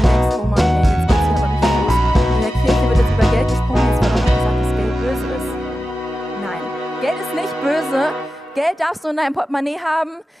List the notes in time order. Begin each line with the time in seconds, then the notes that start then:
0.03 B1 B2 B3 D#4 F#4, kick, snare, closed hi-hat
0.31 closed hi-hat
0.44 B1
0.56 D#2 B3 D#4 F#4, snare, closed hi-hat
0.61 F#5
0.83 F#2, kick, closed hi-hat
0.97 E2
1.08 D#2 G#2 B3 D#4 F#4 G#4 D#5 B5, kick, snare, closed hi-hat
1.12 G#5
1.35 C#2 B3 D#4 F#4, closed hi-hat
1.62 G#2 B3 D#4 F#4 G#4 A#5, snare, closed hi-hat
1.88 A#1 F#2 B5, closed hi-hat
2.15 B1 B2 B3 D#4 F#4, kick, snare, closed hi-hat
2.30 snare
2.42 closed hi-hat
2.55 B1
2.67 B1 B3 D#4 F#4, snare, closed hi-hat
2.95 G#2, kick, closed hi-hat
3.08 F#1
3.20 G#1 B3 D#4 F#4, kick, snare, closed hi-hat
3.48 A#1 B3 D#4 F#4, closed hi-hat
3.73 B1 B2 B3 D#4 F#4 G#4, snare
4.01 A#1 F#2, snare
4.15 snare
4.24 B1 F#2 D#3 B3 D#4 F#4 D#5 B5, kick, ride bell
4.31 F#4